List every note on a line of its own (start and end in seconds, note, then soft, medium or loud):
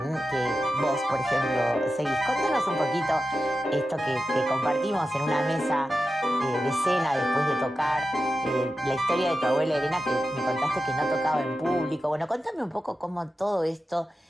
0.00 0.11 B1 medium
0.13 0.76 C2 loud
0.13 0.31 D#5 medium
0.13 0.31 G5 medium
0.31 0.46 G5 medium
0.31 0.46 B5 medium
0.45 0.63 D4 medium
0.45 0.63 D#4 medium
0.45 0.63 G4 medium
0.45 0.64 C5 medium
0.45 0.62 G5 medium
0.45 0.63 C6 loud
0.62 0.77 B5 medium
0.62 0.78 D6 loud
0.77 0.95 D4 medium
0.77 0.95 D#4 medium
0.77 0.95 G4 medium
0.77 0.95 C5 medium
0.77 0.94 C6 medium
0.77 0.95 D#6 loud
0.94 1.06 G5 medium
0.94 1.06 B5 medium
1.04 1.26 C6 medium
1.04 1.08 D6 medium
1.09 1.72 C2 loud
1.09 1.25 G5 medium
1.25 1.40 D5 medium
1.25 1.41 F5 loud
1.41 1.59 D4 medium
1.41 1.59 D#4 medium
1.41 1.59 G4 medium
1.41 1.59 C5 medium
1.41 1.71 D#5 medium
1.41 1.71 G5 medium
1.73 1.90 D4 medium
1.73 1.90 D#4 medium
1.73 1.90 G4 medium
1.73 1.90 C5 medium
2.05 2.67 C2 medium
2.05 2.21 D#5 medium
2.05 2.21 G5 loud
2.21 2.35 G5 medium
2.21 2.35 B5 loud
2.36 2.54 D4 medium
2.36 2.54 D#4 medium
2.36 2.55 G4 medium
2.36 2.55 C5 medium
2.36 2.52 G5 medium
2.36 2.52 C6 loud
2.54 2.67 B5 medium
2.54 2.69 D6 loud
2.69 2.86 D4 medium
2.69 2.86 D#4 medium
2.69 2.86 G4 medium
2.69 2.87 C5 medium
2.69 2.99 G5 medium
2.69 3.02 B5 loud
3.01 3.64 C2 medium
3.01 3.62 G5 medium
3.01 3.61 C6 medium
3.32 3.50 D4 medium
3.32 3.50 D#4 medium
3.32 3.50 G4 medium
3.32 3.51 C5 medium
3.64 3.82 D4 medium
3.64 3.82 D#4 medium
3.64 3.82 G4 medium
3.64 3.83 C5 medium
3.98 4.60 G#1 loud
3.98 4.14 D#5 medium
3.98 4.16 G#5 medium
4.15 4.27 C6 medium
4.15 4.30 D#6 loud
4.28 4.46 C4 medium
4.28 4.47 D#4 soft
4.28 4.47 G#4 medium
4.28 4.47 C5 medium
4.28 4.45 G#5 medium
4.28 4.47 C6 loud
4.46 4.60 B5 medium
4.46 4.62 D6 medium
4.62 4.79 C4 medium
4.62 4.80 D#4 medium
4.62 4.79 G#4 medium
4.62 4.80 C5 medium
4.62 4.92 C6 medium
4.62 4.95 D#6 medium
4.93 5.55 G#1 loud
4.93 5.10 G#5 medium
4.93 5.09 C6 medium
5.11 5.25 C6 medium
5.11 5.26 D#6 loud
5.26 5.43 C4 medium
5.26 5.43 D#4 medium
5.26 5.44 G#4 medium
5.26 5.44 C5 medium
5.26 5.56 D#5 medium
5.26 5.56 G#5 medium
5.58 5.75 C4 medium
5.58 5.75 D#4 medium
5.58 5.75 G#4 medium
5.58 5.75 C5 medium
5.89 6.52 G1 loud
5.89 6.06 D5 medium
5.89 6.07 F5 medium
6.06 6.21 D#5 medium
6.06 6.22 G5 medium
6.22 6.39 B3 medium
6.22 6.39 D4 medium
6.22 6.39 G4 medium
6.22 6.39 B4 medium
6.22 6.38 B5 medium
6.22 6.39 D6 medium
6.40 6.53 G#5 medium
6.40 6.54 C6 medium
6.52 6.70 B3 medium
6.52 6.70 D4 medium
6.52 6.70 G4 medium
6.52 6.71 B4 medium
6.52 6.69 G5 medium
6.52 6.69 B5 medium
6.70 6.84 B5 medium
6.70 6.85 D6 medium
6.83 7.47 G1 medium
6.83 7.00 D5 medium
6.83 7.02 G5 medium
6.98 7.14 F5 medium
6.98 7.16 G#5 medium
7.13 7.61 D5 medium
7.13 7.61 G5 medium
7.17 7.34 B3 medium
7.17 7.35 D4 medium
7.17 7.34 G4 medium
7.17 7.35 B4 medium
7.49 7.66 B3 medium
7.49 7.66 D4 medium
7.49 7.66 G4 medium
7.49 7.67 B4 medium
7.80 8.43 C2 medium
7.80 7.97 D#5 medium
7.80 7.96 G5 medium
7.97 8.12 G5 medium
7.97 8.13 B5 medium
8.13 8.30 C4 medium
8.13 8.30 D#4 medium
8.13 8.31 G4 medium
8.13 8.31 C5 medium
8.13 8.44 G5 medium
8.13 8.45 C6 loud
8.45 8.62 C4 medium
8.45 8.63 D#4 medium
8.45 8.63 G4 medium
8.45 8.62 C5 medium
8.45 8.62 C6 medium
8.45 8.62 D#6 medium
8.77 9.39 C2 medium
8.77 8.93 G5 medium
8.77 8.95 C6 medium
8.97 9.10 B5 medium
8.97 9.11 D6 medium
9.09 9.27 C4 medium
9.09 9.27 D#4 medium
9.09 9.27 G4 medium
9.09 9.27 C5 medium
9.09 9.25 C6 medium
9.09 9.27 D#6 loud
9.27 9.41 D6 medium
9.27 9.42 F6 medium
9.41 9.58 C4 medium
9.41 9.58 D#4 medium
9.41 9.59 G4 medium
9.41 9.59 C5 medium
9.41 9.57 D#6 medium
9.41 9.57 G6 loud
9.73 10.35 C2 loud
9.73 9.89 D#5 medium
9.73 9.89 G5 medium
9.91 10.04 C6 medium
9.91 10.06 D#6 loud
10.06 10.22 C4 medium
10.06 10.23 D#4 medium
10.06 10.22 G4 medium
10.06 10.23 C5 medium
10.06 10.22 G5 medium
10.06 10.22 C6 loud
10.23 10.36 C6 medium
10.23 10.38 D#6 loud
10.36 10.54 C4 medium
10.36 10.54 D#4 medium
10.36 10.54 G4 medium
10.36 10.54 C5 medium
10.36 10.53 G5 medium
10.36 10.55 C6 loud
10.56 10.69 B5 medium
10.56 10.71 D6 medium
10.69 11.32 C2 loud
10.69 11.29 G5 medium
10.69 11.30 C6 medium
11.01 11.18 C4 medium
11.01 11.18 D#4 medium
11.01 11.18 G4 medium
11.01 11.18 C5 medium
11.33 11.50 C4 medium
11.33 11.50 D#4 medium
11.33 11.50 G4 medium
11.33 11.51 C5 medium
11.64 11.81 C2 loud
11.64 11.81 C4 medium
11.64 11.81 D#4 medium
11.64 11.81 G4 medium
11.64 11.81 C5 medium
11.64 11.81 C6 medium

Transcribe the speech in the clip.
que vos, por ejemplo, seguís. Contanos un poquito esto que, compartimos en una mesa eh, de cena después de tocar, eh, la historia de tu abuela Elena que me contaste que no tocaba en público. Bueno, contame un poco cómo todo esto